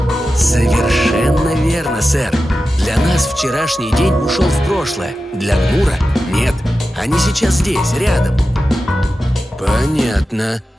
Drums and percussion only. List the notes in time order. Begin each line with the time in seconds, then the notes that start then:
0.09 open hi-hat
0.26 snare
0.41 kick, closed hi-hat
0.73 kick, closed hi-hat
0.90 kick
1.05 snare, closed hi-hat
1.37 kick, closed hi-hat
1.54 snare
1.70 closed hi-hat
2.02 closed hi-hat
2.33 snare, closed hi-hat
2.50 kick, snare
2.66 open hi-hat
2.82 snare
2.97 kick, snare, crash
3.92 kick, snare
4.41 kick, snare, crash
5.52 kick, crash
5.83 kick, closed hi-hat
6.01 kick
6.15 snare, closed hi-hat
6.48 kick, closed hi-hat
6.65 snare
6.80 closed hi-hat
7.12 open hi-hat
7.28 closed hi-hat
7.43 snare, closed hi-hat
7.60 kick, snare
7.75 closed hi-hat
7.92 snare
8.07 kick, closed hi-hat
8.39 kick, closed hi-hat
8.56 kick
8.71 snare, closed hi-hat
9.03 kick, closed hi-hat
9.20 snare
9.36 closed hi-hat
9.67 kick, open hi-hat
9.84 closed hi-hat
9.99 snare, closed hi-hat
10.16 kick, snare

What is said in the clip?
«Совершенно верно, сэр», для нас вчерашний день ушел в прошлое, для Гнура– нет. Они сейчас здесь, рядом». «Понятно.